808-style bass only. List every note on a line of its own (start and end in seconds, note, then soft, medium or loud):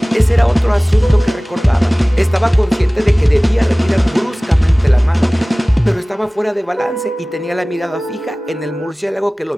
0.20 0.55 E2 medium
0.56 0.76 B1 medium
0.74 1.09 E2 loud
1.10 1.18 B1 loud
1.64 1.99 E2 loud
2.00 2.19 B1 medium
2.18 2.52 E2 medium
3.08 3.42 E2 loud
3.44 3.63 B1 medium
3.62 3.96 E2 medium
3.97 4.06 B1 loud
4.52 4.86 E2 loud
4.87 5.07 B1 medium
5.05 5.40 E2 loud
5.77 5.93 A2 loud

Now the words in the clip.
Ese era otro asunto que recordaba. Estaba consciente de que debía retirar bruscamente la mano pero estaba fuera de balance y tenía la mirada fija en el murciélago que lo